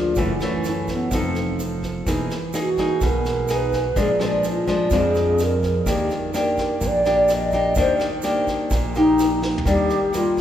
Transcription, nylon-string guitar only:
Already playing: D3 F3 A#3 D4
0.17 F#2 E3 A3 C#4
0.42 E3 A3 C#4
1.12 F3 D#4 A4
2.07 E3 A#3 D#4 G#4
2.54 A#3 D#4 G#4
2.78 A#3 D#4 G#4
3.02 B2
3.50 D#4 G#4
3.96 A#2 F3 G#3 D4
4.20 F3 G#3 D4
4.67 F3 G#3 D4
4.92 F2 F3 G#3 D4
5.86 D#3 A#3 D4 G4
6.34 A#3 D4 G4
6.81 A#2
7.06 A#3 D4 G4
7.53 A#3 D4 G4
7.77 D#3 A#3 D4 G4
8.24 A#3 D4 G4
8.71 A#2
8.96 A#3 G4
9.66 D#3 G3 A#3 D4
10.14 G3 A#3

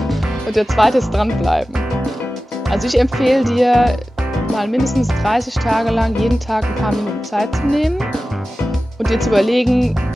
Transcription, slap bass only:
0.10 G#1
0.23 A1
0.56 muted slap bass stroke
0.70 A2
0.86 muted slap bass stroke
1.01 A1
1.32 C2
1.75 muted slap bass stroke
1.92 C2
2.67 A1
2.97 muted slap bass stroke
3.13 A2
3.28 muted slap bass stroke
3.44 G2
3.75 A1
4.19 muted slap bass stroke
4.36 A1
4.80 C2
4.95 G#1
5.10 A1
5.42 muted slap bass stroke
5.56 A2
5.71 muted slap bass stroke
5.88 A1
6.18 C2
6.62 muted slap bass stroke
6.79 C2
7.54 A1
7.84 muted slap bass stroke
8.00 A2
8.14 muted slap bass stroke
8.31 G2
8.60 A1
9.06 muted slap bass stroke
9.22 A1
9.66 C2
9.83 G#1
9.97 A1

